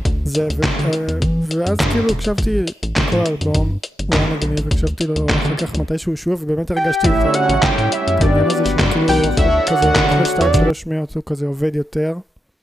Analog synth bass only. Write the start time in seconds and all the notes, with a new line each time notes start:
0.05 D2
0.50 D2
0.63 D3
0.79 D3
1.08 E2
1.22 E3
1.66 F#2
1.80 G2
2.09 E1
2.38 A1
2.83 A1
2.96 A2
3.12 A2
3.41 F#2
3.55 G2
3.99 G1
4.13 G2
4.42 B1
4.58 A1
4.71 D2
5.16 D2
5.29 D3
5.45 D3
5.74 D2
7.04 A1
7.49 A1
7.63 A2
7.78 A2
8.07 F#2
8.21 G2
8.66 G1
8.79 G2
9.08 B1
9.24 A1
9.37 D2
9.82 D2
9.96 D3
10.11 D3
10.40 E2
10.54 E3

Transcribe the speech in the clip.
זה, ו- אה, ואז כאילו הקשבתי לכל האלבום, הוא היה מגניב, הקשבתי לו אחר כך מתישהו שוב, ובאמת הרגשתי את, ה, את העניין הזה של כאילו אח, כזה אחרי שתיים שלוש שניות הוא כזה עובד יותר,